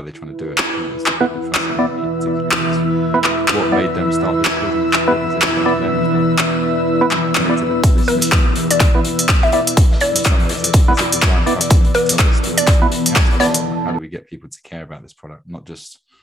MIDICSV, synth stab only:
0, 0, Header, 1, 2, 480
1, 0, Start_track
1, 0, Tempo, 483871
1, 92, Time_signature, 4, 2, 24, 8
1, 13874, End_track
2, 0, Start_track
2, 0, Title_t, "Synth stab"
2, 0, Program_c, 0, 62
2, 1195, Note_on_c, 0, 59, 93
2, 1195, Note_on_c, 0, 64, 86
2, 1195, Note_on_c, 0, 71, 101
2, 1243, Note_off_c, 0, 59, 0
2, 1243, Note_off_c, 0, 64, 0
2, 1243, Note_off_c, 0, 71, 0
2, 1772, Note_on_c, 0, 59, 87
2, 1772, Note_on_c, 0, 64, 78
2, 1772, Note_on_c, 0, 74, 91
2, 1842, Note_off_c, 0, 59, 0
2, 1842, Note_off_c, 0, 74, 0
2, 1843, Note_off_c, 0, 64, 0
2, 3115, Note_on_c, 0, 59, 90
2, 3115, Note_on_c, 0, 64, 89
2, 3115, Note_on_c, 0, 71, 100
2, 3163, Note_off_c, 0, 59, 0
2, 3163, Note_off_c, 0, 64, 0
2, 3163, Note_off_c, 0, 71, 0
2, 3692, Note_on_c, 0, 59, 87
2, 3692, Note_on_c, 0, 74, 95
2, 3693, Note_on_c, 0, 64, 82
2, 3763, Note_off_c, 0, 59, 0
2, 3763, Note_off_c, 0, 64, 0
2, 3763, Note_off_c, 0, 74, 0
2, 5035, Note_on_c, 0, 59, 96
2, 5035, Note_on_c, 0, 64, 87
2, 5035, Note_on_c, 0, 71, 102
2, 5083, Note_off_c, 0, 59, 0
2, 5083, Note_off_c, 0, 64, 0
2, 5083, Note_off_c, 0, 71, 0
2, 5612, Note_on_c, 0, 59, 83
2, 5612, Note_on_c, 0, 64, 75
2, 5612, Note_on_c, 0, 74, 94
2, 5683, Note_off_c, 0, 59, 0
2, 5683, Note_off_c, 0, 64, 0
2, 5683, Note_off_c, 0, 74, 0
2, 6955, Note_on_c, 0, 59, 97
2, 6955, Note_on_c, 0, 64, 89
2, 6955, Note_on_c, 0, 71, 105
2, 7003, Note_off_c, 0, 59, 0
2, 7003, Note_off_c, 0, 64, 0
2, 7003, Note_off_c, 0, 71, 0
2, 7435, Note_on_c, 0, 59, 77
2, 7435, Note_on_c, 0, 64, 69
2, 7435, Note_on_c, 0, 74, 79
2, 7483, Note_off_c, 0, 59, 0
2, 7483, Note_off_c, 0, 64, 0
2, 7483, Note_off_c, 0, 74, 0
2, 8876, Note_on_c, 0, 59, 93
2, 8876, Note_on_c, 0, 64, 88
2, 8876, Note_on_c, 0, 71, 107
2, 8923, Note_off_c, 0, 59, 0
2, 8923, Note_off_c, 0, 64, 0
2, 8923, Note_off_c, 0, 71, 0
2, 9453, Note_on_c, 0, 59, 82
2, 9453, Note_on_c, 0, 64, 80
2, 9453, Note_on_c, 0, 74, 95
2, 9523, Note_off_c, 0, 59, 0
2, 9523, Note_off_c, 0, 64, 0
2, 9523, Note_off_c, 0, 74, 0
2, 10795, Note_on_c, 0, 59, 94
2, 10795, Note_on_c, 0, 64, 90
2, 10795, Note_on_c, 0, 71, 106
2, 10843, Note_off_c, 0, 59, 0
2, 10843, Note_off_c, 0, 64, 0
2, 10843, Note_off_c, 0, 71, 0
2, 11372, Note_on_c, 0, 59, 88
2, 11372, Note_on_c, 0, 64, 78
2, 11372, Note_on_c, 0, 74, 93
2, 11442, Note_off_c, 0, 74, 0
2, 11443, Note_off_c, 0, 59, 0
2, 11443, Note_off_c, 0, 64, 0
2, 12715, Note_on_c, 0, 59, 95
2, 12715, Note_on_c, 0, 64, 89
2, 12715, Note_on_c, 0, 71, 106
2, 12763, Note_off_c, 0, 59, 0
2, 12763, Note_off_c, 0, 64, 0
2, 12763, Note_off_c, 0, 71, 0
2, 13291, Note_on_c, 0, 59, 85
2, 13291, Note_on_c, 0, 64, 78
2, 13291, Note_on_c, 0, 74, 95
2, 13362, Note_off_c, 0, 59, 0
2, 13362, Note_off_c, 0, 64, 0
2, 13362, Note_off_c, 0, 74, 0
2, 13874, End_track
0, 0, End_of_file